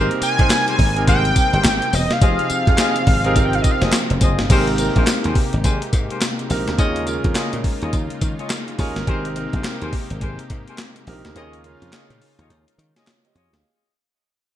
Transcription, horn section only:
Already playing: G4 G#4 A#4 C5
0.39 G4 G#4 A#4 C5
0.67 G4 G#4 A#4 C5
1.07 G4 G#4 A#4 C5
1.53 G4 G#4 A#4 C5
2.21 F4 G#4 C5 D#5
2.78 F4 G#4 C5 D#5
3.25 F4 G#4 C5 D#5
3.82 F4 G#4 C5 D#5
4.21 F4 G#4 C5 D#5
4.50 G4 G#4 A#4 C5
4.96 G4 G#4 A#4 C5
5.25 G4 G#4 A#4 C5
5.64 G4 G#4 A#4 C5
6.10 G4 G#4 A#4 C5
6.78 F4 G#4 C#5 D#5
7.36 F4 G#4 C#5 D#5
7.81 F4 G#4 C#5 D#5
8.39 F4 G#4 C#5 D#5
8.79 F4 G#4 C#5 D#5
9.07 G4 G#4 A#4 C5
9.53 G4 G#4 A#4 C5
9.82 G4 G#4 A#4 C5
10.22 G4 G#4 A#4 C5
10.68 G4 G#4 A#4 C5
11.36 F4 G#4 C#5 D#5
11.93 F4 G#4 C#5 D#5
12.39 F4 G#4 C#5 D#5
12.96 F4 G#4 C#5 D#5
13.35 F4 G#4 C#5 D#5

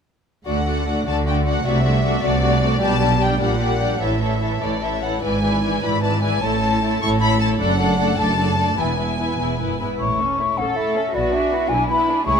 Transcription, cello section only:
0.46 D3
1.06 D3
1.65 C3
2.23 C3
2.81 B2
3.40 A#2
4.00 A2
4.62 A2
5.23 G#2
5.83 G#2
6.43 A2
7.01 A2
7.59 F#2
8.18 F#2
8.78 E2
9.39 E2
9.60 F#2
9.81 G#2
10.58 A4
11.15 F#4
11.71 E4
12.27 G#4

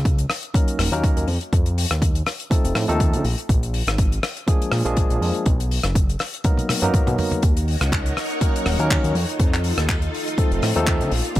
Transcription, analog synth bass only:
Already playing: C#2
0.79 D#1
0.92 D#2
1.17 D#2
1.28 F2
1.53 F2
1.91 D#2
2.64 F1
2.75 A2
2.89 D#2
3.14 D3
3.25 A#1
3.49 A#1
3.87 G#1
4.72 A#2
4.85 A#1
5.10 A#1
5.21 F2
5.46 B1
5.84 F#1
6.82 F#2
7.07 B2
7.43 D#2
7.81 C#2
8.66 D#1
8.79 D#2
9.04 D#2
9.15 F2
9.39 F2
9.78 D#2
10.51 F1
10.63 A2
10.76 D#2
11.00 D3
11.11 A#1
11.36 A#1

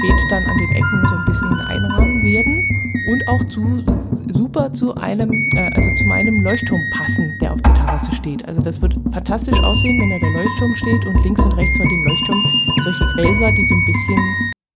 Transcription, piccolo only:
Already playing: A#6
0.58 C7
0.82 F6
1.53 F#6
2.00 C#7
2.70 C7
2.95 A#6
5.32 C#7
5.78 C7
6.49 A#6
6.72 A#6
9.55 F7
9.86 C#7
10.01 C7
10.24 A#6
11.61 C7
11.85 C#7
12.08 F7
12.31 F7
12.78 F#6
13.23 C#7
13.94 C7
14.18 A#6

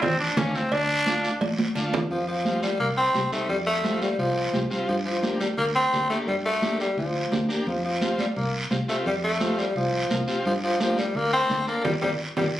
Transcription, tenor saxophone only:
2.11 F3
2.27 F3
2.62 G3
2.80 A#3
2.97 C4
3.32 A3
3.49 G3
3.67 A3
4.02 G3
4.19 F3
4.88 F3
5.05 F3
5.40 G3
5.58 A#3
5.75 C4
6.10 A3
6.28 G3
6.46 A3
6.80 G3
6.98 F3
7.67 F3
7.85 F3
8.20 G3
8.37 A#3
8.89 A3
9.07 G3
9.24 A3
9.59 G3
9.76 F3
10.46 F3
10.64 F3
10.81 F3
10.99 G3
11.16 A#3
11.33 C4
11.68 A#3
11.84 G3
12.02 G3
12.37 G3

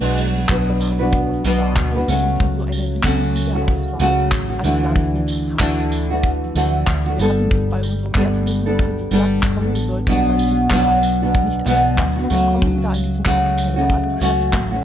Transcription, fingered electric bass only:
Already playing: B1
0.49 B1
1.44 B1
1.76 D2
2.08 C#2
2.40 C#2
3.04 C#2
4.00 C#2
4.32 A1
4.64 D2
5.59 D2
6.55 D2
6.87 D2
7.19 G1
7.51 G1
8.15 G1
9.11 G1
9.43 G1
9.75 A1
10.07 B1
10.71 B1
11.66 B1
11.98 D2
12.30 C#2
12.62 C#2
13.26 C#2
14.21 C#2
14.53 A1

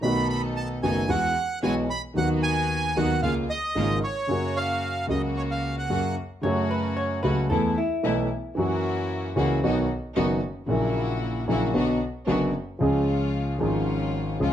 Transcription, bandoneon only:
0.03 B5
0.30 B5
0.56 A5
0.83 G#5
1.10 F#5
1.63 G#5
1.90 B5
2.17 F#5
2.43 G#5
2.96 F#5
3.22 F5
3.50 D#5
4.03 C#5
4.57 F5
5.10 D#5
5.37 C#5
5.51 F5
5.78 F#5

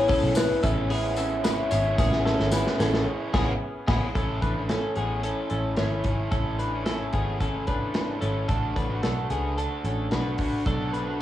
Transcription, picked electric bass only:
Already playing: A1
0.23 B1
0.64 A1
1.72 G#1
1.98 A1
2.40 G#1
2.80 A1
3.34 A1
3.88 A1
4.15 A1
4.42 A1
4.97 A1
5.51 A1
5.78 G#1
6.05 G#1
6.32 A1
7.14 G#1
8.22 G#1
8.49 A1
8.76 A1
9.04 B1
9.30 C#2
9.84 A1
10.12 B1
10.39 A1
10.66 B1

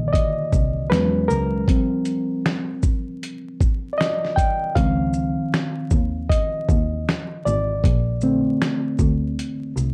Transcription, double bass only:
0.53 C2
0.91 E2
1.30 C#2
4.76 C#2
5.91 D#2
6.69 D#2
7.46 G#1
7.84 A#1
8.99 D2
9.76 C2

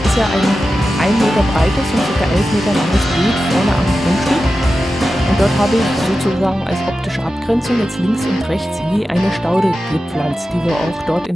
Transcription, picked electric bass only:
0.06 G1
0.25 G1
0.44 G1
0.82 G1
1.00 G1
1.18 G1
1.39 G1
1.59 G1
1.97 G1
2.16 G1
2.35 G1
2.53 G1
2.72 G1
2.93 F1
3.09 F1
3.29 F1
3.49 F1
3.87 F1
4.04 F1
4.24 F1
4.44 F1
4.63 F1
4.99 F1
5.19 F1
5.38 F1
5.57 F1
5.77 F1
5.95 F1
6.14 F1
6.32 F1
6.51 F1
6.71 F2
6.89 C2
7.07 C2
7.26 D2
7.45 F1
7.65 G#1
7.84 G#1
8.04 G#1
8.22 G#1
8.41 D#2
8.60 F2
8.78 G#1
8.96 G#1
9.15 A#1
9.35 A#1
9.54 A#1
9.73 A#2
9.92 F2
10.11 F2
10.30 G2
10.50 A#1
10.69 G1
10.88 G1
11.06 G1

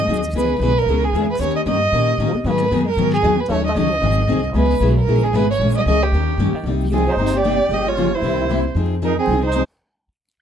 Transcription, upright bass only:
0.08 D#2
0.33 C#2
0.59 B1
0.86 C#2
1.13 E2
1.39 D#2
1.66 G2
1.92 A#2
2.18 A2
2.33 muted upright bass stroke
2.44 G#2
2.71 F#2
2.96 G#2
3.23 E2
3.49 D#2
3.75 C#2
4.01 G#1
4.27 C2
4.54 C#2
4.80 B1
5.06 A#1
5.33 G#1
5.59 A#1
5.86 C#2
6.12 D#2
6.38 G2
6.53 muted upright bass stroke
6.64 C2
7.16 G1
7.69 G1
8.22 C2
8.75 F2
9.27 C2

